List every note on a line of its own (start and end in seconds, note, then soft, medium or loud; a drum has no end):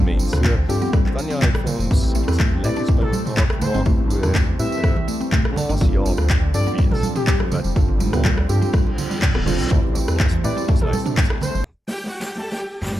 0.00 0.26 G1 loud
0.00 1.87 F3 medium
0.00 1.87 G3 medium
0.00 0.66 C4 medium
0.00 5.77 C4 medium
0.00 0.66 D4 medium
0.00 0.66 F4 medium
0.00 0.66 A4 loud
0.19 tambourine medium
0.19 muted conga soft
0.19 high conga medium
0.33 0.63 D2 medium
0.33 cross-stick loud
0.33 mid tom medium
0.33 tambourine medium
0.44 kick loud
0.44 clap loud
0.44 tambourine soft
0.44 muted conga soft
0.44 high conga medium
0.57 0.68 D3 medium
0.69 0.77 G2 medium
0.69 0.76 G3 medium
0.69 1.88 C4 medium
0.69 1.88 D4 medium
0.69 1.88 F4 medium
0.69 0.77 G4 medium
0.69 1.88 A4 loud
0.69 tambourine medium
0.81 0.93 B3 medium
0.81 0.89 G4 medium
0.81 tambourine soft
0.81 muted conga soft
0.81 high conga medium
0.93 1.05 G3 loud
0.93 kick loud
0.93 cross-stick medium
0.93 tambourine soft
1.06 clap soft
1.06 muted conga medium
1.19 tambourine medium
1.30 1.37 C4 medium
1.30 tambourine medium
1.30 muted conga soft
1.42 1.54 G3 medium
1.42 kick loud
1.42 clap loud
1.42 mid tom medium
1.42 tambourine soft
1.42 low conga loud
1.55 cross-stick loud
1.66 tambourine loud
1.66 muted conga medium
1.66 high conga medium
1.66 low conga loud
1.79 1.87 F1 medium
1.79 tambourine medium
1.91 2.21 A1 loud
1.91 11.64 G3 medium
1.91 5.77 A3 medium
1.91 2.61 C4 medium
1.91 2.61 E4 medium
1.91 2.61 G4 medium
1.91 2.61 B4 loud
1.91 kick loud
1.91 tambourine soft
1.91 muted conga medium
1.91 low conga loud
2.03 2.14 E3 medium
2.15 2.22 A3 medium
2.15 tambourine medium
2.15 muted conga soft
2.28 2.58 E2 medium
2.28 2.39 C4 medium
2.28 cross-stick medium
2.28 tambourine medium
2.39 2.51 A3 loud
2.39 kick loud
2.39 clap loud
2.39 tambourine soft
2.39 muted conga soft
2.39 high conga medium
2.64 2.73 A2 medium
2.64 3.83 C4 medium
2.64 3.83 E4 medium
2.64 3.83 G4 medium
2.64 3.83 B4 loud
2.64 2.82 D5 medium
2.64 tambourine loud
2.76 2.83 D4 medium
2.76 tambourine medium
2.76 muted conga soft
2.88 3.00 A3 medium
2.88 kick loud
2.88 tambourine soft
3.01 3.18 A4 medium
3.01 mid tom medium
3.01 muted conga soft
3.13 tambourine loud
3.13 high conga loud
3.26 mid tom medium
3.26 tambourine medium
3.26 muted conga soft
3.37 kick loud
3.37 clap loud
3.37 tambourine soft
3.37 high conga loud
3.50 3.60 E3 medium
3.50 cross-stick loud
3.61 3.68 A3 medium
3.61 3.79 C5 medium
3.61 tambourine medium
3.61 muted conga soft
3.61 low conga loud
3.74 3.82 G1 medium
3.74 3.85 C4 medium
3.74 tambourine medium
3.74 high conga medium
3.86 4.16 A1 medium
3.86 3.97 A3 loud
3.86 4.56 C4 medium
3.86 4.56 E4 medium
3.86 4.56 G4 medium
3.86 4.56 B4 loud
3.86 kick loud
3.86 tambourine soft
3.86 muted conga medium
3.86 low conga medium
4.10 tambourine medium
4.10 muted conga soft
4.10 high conga medium
4.23 4.53 E2 medium
4.23 4.29 D4 medium
4.23 cross-stick medium
4.23 mid tom medium
4.23 tambourine medium
4.35 4.47 A3 medium
4.35 kick loud
4.35 clap loud
4.35 tambourine soft
4.35 muted conga soft
4.35 high conga medium
4.59 4.68 A2 medium
4.59 5.78 C4 medium
4.59 5.78 E4 medium
4.59 5.78 G4 medium
4.59 5.78 B4 loud
4.59 5.08 E5 loud
4.59 tambourine medium
4.72 tambourine medium
4.72 muted conga soft
4.72 high conga medium
4.84 kick loud
4.84 cross-stick medium
4.84 tambourine soft
4.96 5.07 E3 medium
4.96 muted conga medium
5.08 5.15 A3 medium
5.08 tambourine loud
5.21 5.32 C4 medium
5.21 tambourine soft
5.21 muted conga soft
5.32 5.44 A3 loud
5.32 kick loud
5.32 clap loud
5.32 mid tom medium
5.32 tambourine soft
5.32 low conga loud
5.45 cross-stick medium
5.56 tambourine medium
5.56 muted conga soft
5.56 high conga medium
5.56 low conga loud
5.69 5.77 G1 medium
5.69 5.76 D4 medium
5.69 tambourine medium
5.81 6.11 G1 loud
5.81 9.68 F3 medium
5.81 5.93 G3 medium
5.81 6.51 C4 loud
5.81 11.64 C4 medium
5.81 6.51 D4 medium
5.81 6.51 F4 medium
5.81 6.51 A4 loud
5.81 kick loud
5.81 tambourine soft
5.81 muted conga medium
5.81 low conga medium
6.05 tambourine medium
6.05 muted conga soft
6.17 6.48 D2 medium
6.17 cross-stick medium
6.17 tambourine soft
6.29 kick loud
6.29 clap loud
6.29 tambourine soft
6.29 muted conga medium
6.29 high conga medium
6.42 6.53 D3 medium
6.54 6.63 G2 medium
6.54 6.61 G3 medium
6.54 7.73 C4 medium
6.54 7.73 D4 medium
6.54 7.73 F4 medium
6.54 7.73 A4 loud
6.54 6.72 D5 loud
6.54 tambourine medium
6.67 6.78 B3 medium
6.67 tambourine soft
6.67 muted conga soft
6.78 6.90 G3 loud
6.78 kick loud
6.78 tambourine soft
6.91 7.08 A4 medium
6.91 mid tom loud
6.91 muted conga medium
7.03 tambourine medium
7.03 high conga loud
7.16 7.22 C4 medium
7.16 7.23 G4 medium
7.16 mid tom medium
7.16 tambourine medium
7.16 muted conga soft
7.27 7.39 G3 medium
7.27 7.36 G4 medium
7.27 kick loud
7.27 clap loud
7.27 tambourine soft
7.27 high conga loud
7.40 cross-stick medium
7.51 tambourine medium
7.51 muted conga medium
7.51 low conga loud
7.64 7.72 F1 medium
7.64 tambourine soft
7.64 high conga medium
7.76 8.06 G1 loud
7.76 8.47 C4 medium
7.76 8.47 D4 medium
7.76 8.47 F4 medium
7.76 8.47 A4 loud
7.76 kick loud
7.76 tambourine soft
7.76 muted conga medium
7.76 low conga medium
7.89 7.99 D3 medium
8.00 8.07 G3 medium
8.00 tambourine medium
8.00 muted conga soft
8.00 high conga medium
8.13 8.43 D2 medium
8.13 8.24 B3 medium
8.13 cross-stick medium
8.13 mid tom medium
8.13 tambourine soft
8.24 8.36 G3 loud
8.24 kick loud
8.24 clap loud
8.24 tambourine soft
8.24 muted conga medium
8.24 high conga medium
8.38 cross-stick medium
8.49 8.58 G2 medium
8.49 9.44 C4 medium
8.49 9.44 D4 medium
8.49 9.44 F4 medium
8.49 8.57 G4 medium
8.49 9.44 A4 loud
8.49 tambourine medium
8.62 8.68 C4 medium
8.62 8.70 G4 medium
8.62 tambourine medium
8.62 muted conga soft
8.62 high conga medium
8.73 8.86 G3 medium
8.73 kick loud
8.73 cross-stick medium
8.73 tambourine soft
8.73 reverse cymbal medium
8.87 muted conga medium
8.98 tambourine medium
8.98 low conga medium
9.10 9.17 G3 medium
9.10 tambourine medium
9.10 muted conga soft
9.22 kick loud
9.22 clap loud
9.22 mid tom loud
9.22 low conga loud
9.35 9.48 D1 loud
9.35 9.45 B3 medium
9.35 cross-stick medium
9.46 9.61 F1 medium
9.46 9.68 C4 medium
9.46 9.68 D4 medium
9.46 9.54 F4 medium
9.46 9.68 F4 medium
9.46 9.68 A4 medium
9.46 tambourine medium
9.46 muted conga medium
9.46 high conga medium
9.46 low conga loud
9.59 9.67 C2 medium
9.59 tambourine soft
9.70 10.01 A1 medium
9.70 11.64 A3 medium
9.70 9.83 A3 medium
9.70 10.42 C4 loud
9.70 10.42 E4 medium
9.70 10.42 G4 medium
9.70 10.42 B4 loud
9.70 kick loud
9.70 tambourine soft
9.70 muted conga medium
9.70 low conga loud
9.95 tambourine medium
9.95 muted conga soft
10.08 10.38 E2 medium
10.08 cross-stick medium
10.08 tambourine medium
10.20 kick loud
10.20 clap loud
10.20 tambourine soft
10.20 muted conga medium
10.20 high conga medium
10.32 10.43 E3 medium
10.44 10.53 A2 medium
10.44 10.51 A3 medium
10.44 11.64 C4 medium
10.44 11.64 E4 medium
10.44 11.64 G4 medium
10.44 11.64 B4 loud
10.44 10.62 D5 loud
10.44 tambourine medium
10.57 10.68 C4 medium
10.57 tambourine soft
10.57 muted conga soft
10.68 10.80 A3 loud
10.68 kick loud
10.68 tambourine soft
10.81 10.98 A4 medium
10.81 mid tom medium
10.81 muted conga medium
10.93 tambourine medium
10.93 high conga loud
11.06 11.12 D4 medium
11.06 mid tom medium
11.06 tambourine medium
11.06 muted conga soft
11.17 11.30 A3 medium
11.17 kick loud
11.17 clap loud
11.17 tambourine soft
11.17 high conga loud
11.30 cross-stick loud
11.41 11.60 C5 loud
11.41 tambourine medium
11.41 muted conga medium
11.41 low conga loud
11.55 11.63 G1 medium
11.55 tambourine medium
11.55 high conga medium